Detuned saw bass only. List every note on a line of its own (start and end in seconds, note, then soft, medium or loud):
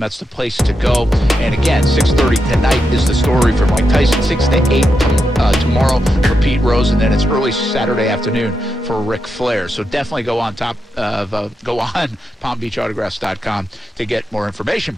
0.59 1.46 G#1 medium
1.57 2.35 C#2 loud
2.53 2.72 G#1 medium
2.71 2.87 D#2 medium
2.89 3.23 C#2 medium
3.42 4.29 G#1 loud
4.39 5.17 C#2 loud
5.36 5.55 G#1 medium
5.53 5.90 D#2 loud
5.88 6.23 F#1 medium
6.24 7.26 G#1 loud